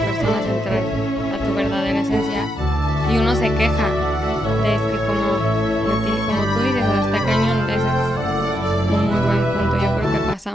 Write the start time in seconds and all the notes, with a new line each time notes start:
Already playing: A2 E3 E4 A4 C5 E5
0.01 A3 G4
0.07 E4
0.22 A1 A3 D4 A4 D5
0.39 C5
0.46 A1 A3 C4 A4 C5
0.54 E4
0.59 B3 B4
0.70 A1 A2 A3 C#4 A4 C#5
0.85 E3
0.92 A1 A3 A4
1.02 E4
1.17 A1 A3 E4 A4 E5
1.33 C#5
1.40 A1 A3 A4
1.49 E4
1.64 A1 A2 A3 A4 A5
1.80 E3
1.88 A1 A3 E4
1.96 E4
2.11 A1 A3 A4 F#5 B5
2.28 C#5
2.35 A1 A3 A4
2.43 E4
2.58 D2 D3 E3 F#4 D5 A5 E6
2.82 A3 F#4 A4 D5 E5
3.05 D2 E4 F#5
3.28 A3 F#4 A4 E5 G5
3.42 A5
3.51 D2 D4 A5
3.74 A3 F#4 A4 D5 E5
3.98 D2 F#5
4.21 A3 F#4 A4 D5 E5
4.43 A1 A2 A3 E4 A4 C#5 E5
4.67 A3 E4 A4 C#5
4.90 A1 A2 E4 C#5
5.14 A3 E4 A4 C#5
5.38 A1 A2 E3 E5
5.62 A3 E4 A4 C#5
5.84 A1 A2 E4 C#6
6.08 A3 E4 A4 C#5
6.31 G1 G2 G3 D4 G4 D5 B5 G6
6.53 D4 G4 B4
6.76 G1 G2 G4 G5
7.00 D4 G4 B4 D5 A5
7.14 B5
7.23 F1 F2 A3 F4 A4 C5 B5 F6
7.47 A3 A4 C5 F5
7.70 F1 F2 A4 G5
7.93 A3 A4 C5
8.17 F#1 F#2 E4 D5 F#5 E6
8.39 A3 E4 A4 D5 E5
8.62 F#1 F#2 A4 D5
8.85 A3 E4 A4 D5 E5
9.08 E1 E2 E3 G3 E4 G4 B4 E5
9.31 G3 E4 B4 E5
9.56 E1 E2 G4
9.79 G3 E4 B4 E5 G5
10.01 D2 D3 E3 F#3 E4 F#4 A4 E5 A5 E6
10.24 D2 F#3 E5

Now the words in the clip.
personas entrar a tu verdadera esencia. Y uno se queja de es que como, como tú dices, o sea, está cañón, ese es un muy buen punto. Yo creo que pasa